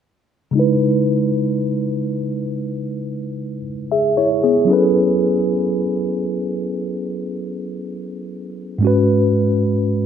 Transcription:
tine electric piano
0.51 C#3 G#3
0.55 D#4 E4 B4
3.92 G#4 E5
4.17 E4 C#5
4.43 B3 G#4
4.65 F#3 C#4 E4
4.70 G#4 A4 B4
8.78 G#2 G#3
8.83 C#4 F#4
8.87 B4

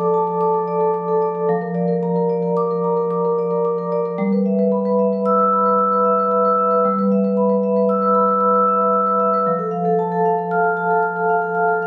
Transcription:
vibraphone
Already playing: F3 D5 A5 D6
0.00 A4
0.14 A5
0.27 A4
0.41 D6
0.54 A4
0.68 D5
0.80 A4
0.94 D6
1.08 A4
1.22 D5
1.35 A4
1.49 F3
1.62 A#4
1.75 D5
1.88 A#4
2.03 A#5
2.16 A#4
2.29 D5
2.42 A#4
2.57 D6
2.71 A#4
2.84 A#5
2.97 A#4
3.11 D6
3.25 A#4
3.39 D5
3.51 A#4
3.65 D6
3.78 A#4
3.92 D5
4.05 A#4
4.18 G3
4.32 B4
4.46 E5
4.59 B4
4.72 B5
4.85 B4
4.99 E5
5.13 B4
5.26 E6
5.39 B4
5.53 B5
5.66 B4
5.79 E6
5.92 B4
6.05 E5
6.19 B4
6.31 E6
6.45 B4
6.58 E5
6.71 B4
6.85 G3
6.99 B4
7.12 E5
7.24 B4
7.37 B5
7.49 B4
7.63 E5
7.76 B4
7.89 E6
8.02 B4
8.15 B5
8.28 B4
8.40 E6
8.54 B4
8.67 E5
8.81 B4
8.93 E6
9.07 B4
9.20 E5
9.34 B4
9.47 F3
9.59 A4
9.71 F5
9.85 A4
9.99 A5
10.12 A4
10.25 F5
10.38 A4
10.51 F6
10.64 A4
10.77 A5
10.90 A4
11.03 F6
11.16 A4
11.29 F5
11.42 A4
11.55 F6
11.68 A4
11.82 F5

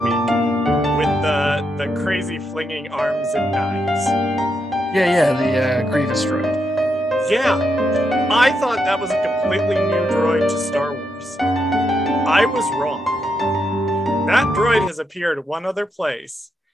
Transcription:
grand piano
Already playing: A#2 D6
0.11 A5
0.28 A#3 D4 F5
0.66 D2 D3 A3 D4 F#5
0.84 A5
1.04 G2 G5
1.45 D3
1.85 A#3 D4
2.99 D#5
3.35 G2 F5
3.53 G5
3.71 G3
3.88 F5
4.06 A#3 D4 G5
4.38 A#5
4.72 G5
5.07 F5
5.24 D5
5.41 G2 D#5
5.78 A3
5.93 D5
6.10 C4 D#4 C5
6.44 D#5
6.77 D#5
7.11 C5
7.44 F#2 D5
7.61 D#5
7.78 A3 C5
7.94 D5
8.11 C4 D4 F#5
8.44 A5
8.77 F#5
9.10 D#5
9.43 G2 D5
9.59 D#5
9.76 G3 D5
9.92 C5
10.09 A#3 D4 A#4
10.41 D5
10.73 D5
11.39 F#2 F#5
11.56 A5
11.72 A3 F#5
11.89 G5
12.06 C4 D4 A5
12.39 C6
12.56 A#5
12.72 A5
13.06 C6
13.23 A#5
13.39 G2 A5
13.55 A#5
13.72 G3
13.88 A5
14.06 A#3 D4 A#5
14.40 D2 D6
14.57 C6
14.74 F#3 A#5

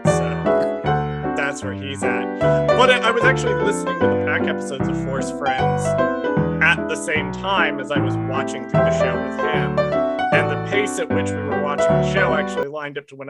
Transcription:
grand piano
0.05 E2 F#4 G#4 D5
0.45 G#3 C#4 D4 E4 F#4 G#4 B4 E5
0.84 D2 A4 C5 F#5
1.23 C4 D4 F#4
1.62 G2
2.02 G3 B3 D4 F#4 G4
2.41 D2 B4 E5
2.69 F#4 B4 D5
2.82 G3 B3 F#4
3.07 C5
3.21 D2 F4 A4 C5
3.47 B4
3.60 F3 C4 D4 A4
3.87 C5
4.01 G2 B3 D4 F4 B4
4.40 G3 B3 F4
4.80 C2 E3
5.18 B3 C4 E4
5.46 G5
5.58 G1 B4 F#5
5.85 E5
5.98 B3 C4 E4 C5
6.24 D4 G#4 B4
6.37 E2 G#3
6.76 G#3 D4 E4
7.15 B1
7.56 G#3 D4 E4
7.96 A1 A2
8.34 A3 C4 E4 G4
8.74 E1 E2 G4 C5 E5
9.00 G4 D5
9.14 A3 C4 G4
9.39 C5
9.43 F#4 A4
9.53 D2 F#3
9.77 D5
9.92 C4 D4 F#4 E5
10.19 F#5
10.32 A1 F#4 A4 D5
10.71 C4 D4 F#4
11.10 G2 B3
11.50 G3 B3 F#4 G4
11.78 B4 E5
11.89 D2 F#3
12.17 F#4 B4 D5
12.29 G3 B3 F#4
12.57 B4

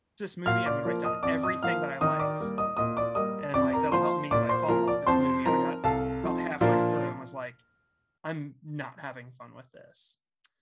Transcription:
grand piano
0.46 A#2 F5 F6
0.66 D5 D6
0.85 F3 A#3 A#4
1.05 D#5 D#6
1.23 F2 D5 D6
1.43 D#5 D#6
1.63 F3 A#3 A#4 F5 F6
2.01 D#3 D#5 D#6
2.20 D5 D6
2.40 G3 A#3 A#4
2.58 D#5 D#6
2.77 A#2 D#5 D#6
2.97 D5 D6
3.15 G3 A#3 A#4 D#5 D#6
3.54 F2 D5 D6
3.73 A#4 A#5
3.92 F3 A#3 F4 C5 C6
4.31 A#2 D5 D6
4.49 C5 C6
4.68 F3 A#3 F4 A#4 A#5
4.88 D5 D6
5.07 F2 C5 A5 C6
5.46 F3 C4 D#4 A#4 A#5
5.84 C2 A4 F5 A5
6.24 F3 C4 D#4
6.61 A#2 F3 D4 F4 A#4 D5 A#5

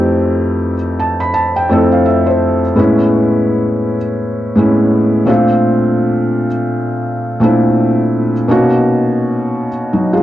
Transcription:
felt piano
Already playing: F2 A3 C4 E4 G4
1.00 A5
1.20 B5
1.34 A5
1.56 G5
1.69 F2 A3 C4 E4 A4
1.92 F5
2.06 E5
2.27 C5
2.75 A2 G#3 B3 C#4 E4
4.56 A2 G#3 B3 C#4 E4
5.26 A#2 A3 C4 D4 F4
7.40 A#2 A3 C4 D4 E4
8.48 B2 A#3 C#4 D#4 F#4
9.93 F#3 D#4
10.13 G#3 F4

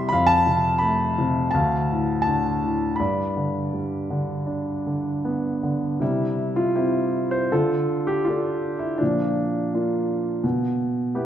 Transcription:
grand piano
Already playing: C3 G3 E4 E5 C6
0.09 F2 F5 B5
0.27 A5
0.46 C3
0.78 A3 B5
1.18 C3
1.51 D2 F5 A5
1.91 A2
2.22 A5
2.27 D3
2.63 A2
2.96 B5
3.00 G2 D5
3.36 D3
3.73 G3
4.10 D3
4.46 D4
4.86 D3
5.25 B3
5.63 D3
6.00 C3 G3 E4
6.56 F4
6.75 C4 E4 G4
7.31 C5
7.52 D3 F4 A4
8.07 G4
8.25 D4 F4
8.29 F4 A4
8.79 E4
8.98 F3 D4
9.02 A#2
9.74 A#3 D4 F4
10.44 B2
11.15 B3 E4 G4

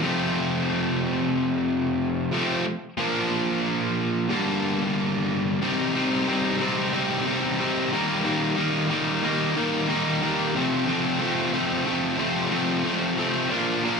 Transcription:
overdriven electric guitar
0.01 F2 C3 F3 A3 C4
2.32 F2 C3 F3 A3 C4
2.97 A#2 F3 A#3 D4
4.29 G2 D3 G3 A#3 D4
5.62 C3 G3 C4 D#4
5.95 C3 G3 C4 D#4
6.28 C3 G3 C4 D#4
6.61 C3 G3 C4 D#4
6.93 C3 G3 C4 D#4
7.27 C3 G3 C4 D#4
7.60 C3 G3 C4 D#4
7.92 D#3 G3 A#3 D#4
8.24 D#3 G3 A#3 D#4
8.57 D#3 G3 A#3 D#4
8.89 D#3 G3 A#3 D#4
9.23 D#3 G3 A#3 D#4
9.56 D#3 G3 A#3 D#4
9.88 D#3 G3 A#3 D#4
10.22 D#3 G3 A#3 D#4
10.55 F2 C3 F3 A3 C4
10.87 F2 C3 F3 A3 C4
11.20 F2 C3 F3 A3 C4
11.52 F2 C3 F3 A3 C4
11.85 F2 C3 F3 A3 C4
12.17 F2 C3 F3 A3 C4
12.50 F2 C3 F3 A3 C4
12.84 F2 C3 F3 A3 C4
13.17 F2 C3 F3 A3 C4
13.50 A#2 F3 A#3 D4
13.83 A#2 F3 A#3 D4

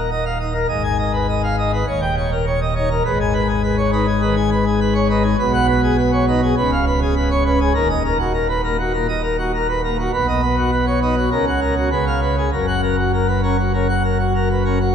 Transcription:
pipe organ
Already playing: D#1 D#2
0.11 D#5
0.25 F5
0.39 D#4 D#5
0.54 A#4
0.69 G#1 G#2 D#5
0.84 G#5
0.99 D#5
1.13 B4
1.29 D#5
1.43 F5
1.58 D#4 D#5
1.73 B4
1.87 D#1 D#2 C#5
2.02 G5
2.17 C#5
2.32 A#4
2.46 C#5
2.62 D#5
2.76 D#4 C#5
2.90 A#4
3.05 G#1 G#2 B4
3.20 G#5
3.34 B4
3.48 G#4
3.63 B4
3.78 C#5
3.92 D#4 B4
4.08 G#4
4.22 D#3 B4
4.37 G#5
4.52 B4
4.67 G#4
4.81 B4
4.95 C#5
5.10 D#4 B4
5.24 G#4
5.39 B1 B2 B4
5.53 F#5
5.68 B4
5.83 G#4
5.98 B4
6.13 C#5
6.28 D#4 B4
6.42 G#4
6.57 C#1 C#2 B4
6.72 F5
6.87 B4
7.02 G#4
7.16 B4
7.31 C#5
7.46 C#4 B4
7.60 G#4
7.75 D#1 D#2 A#4
7.90 D#5
8.05 A#4
8.19 F#4
8.34 A#4
8.49 B4
8.64 A#3 A#4
8.79 F#4
8.94 A#2 A#4
9.09 D#5
9.23 A#4
9.38 F#4
9.54 A#4
9.69 B4
9.84 A#3 A#4
9.99 F#4
10.14 B1 B2 B4
10.28 D#5
10.42 B4
10.58 F#4
10.72 B4
10.87 C#5
11.02 D#4 B4
11.17 F#4
11.32 C#2 C#3 A#4
11.47 F#5
11.61 A#4
11.77 F#4
11.92 C#2 C#3 B4
12.07 F5
12.22 B4
12.37 G#4
12.52 F#1 F#2 A#4
12.67 F#5
12.83 A#4
12.99 F#4
13.14 A#4
13.28 B4
13.43 C#4 A#4
13.59 F#4
13.73 C#3 A#4
13.89 F#5
14.04 A#4
14.19 F#4
14.35 A#4
14.51 B4
14.65 C#4 A#4
14.80 F#4

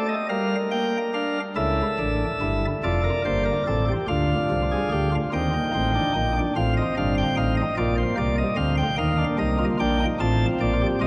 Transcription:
pipe organ
Already playing: A3 A4
0.09 D#5
0.29 G3 A#4 F5
0.71 A#3 G5
1.14 D4 F5
1.56 C#2 C#3 E4 A4 E5
1.99 A1 A2 D4
2.41 G1 G2 E4
2.84 F1 F2 F4 A4 D5
3.04 A#4
3.25 G1 G2 A#3 C5
3.45 A#4
3.67 A1 A2 C4 A4
3.88 G4
4.08 D2 D3 D4 F4 F5
4.51 C2 C3
4.71 G#4
4.92 D2 D3 G4
5.12 F4
5.33 D#2 D#3 C4 D#4 G5
5.53 A#3
5.74 A1 A2 C4
5.95 D4
6.15 A#1 A#2 D#4
6.36 D4
6.56 A1 A2 C4 F4 F5
6.77 D#5
6.97 G1 G2 D4 F5
7.18 G5
7.37 A1 A2 D#4 F5
7.57 D#5
7.77 A#1 A#2 A#3 F4 D5
7.98 C5
8.18 C2 C3 A#3 D5
8.38 D#5
8.56 D2 D3 C4 F5
8.77 G5
8.98 D#2 D#3 A#3 D#4 F5
9.18 D4
9.38 C2 C3 D#4 D#5
9.59 F4
9.79 A#1 A#2 D4 G5
10.00 D#4
10.20 A1 A2 C4 F4 A5
10.60 A#1 A#2 D5
10.81 G4
11.01 C2 C3 F4 D#5

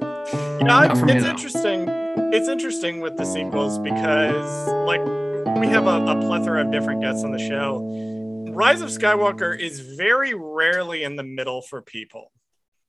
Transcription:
steel-string acoustic guitar
Already playing: G#4
0.02 D4
0.33 D3
0.61 C#3
0.92 B2
1.21 A2
1.54 E4
1.87 E4
2.17 A3 E4
3.18 F#2
3.52 G#2
3.89 A2
4.27 A#2 D3 D4
4.67 G#4
5.06 D4
5.46 A2
5.55 A3
5.66 C#4
5.76 C#5

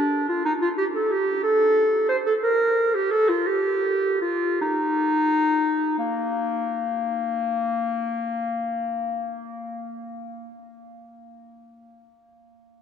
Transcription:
clarinet
Already playing: D4
0.29 F4
0.45 D#4
0.62 F4
0.78 G4
0.95 A4
1.12 G4
1.43 A4
2.09 C5
2.27 A4
2.43 A#4
2.95 G4
3.11 A4
3.29 F4
3.47 G4
4.22 F4
4.62 D#4
5.99 A#3

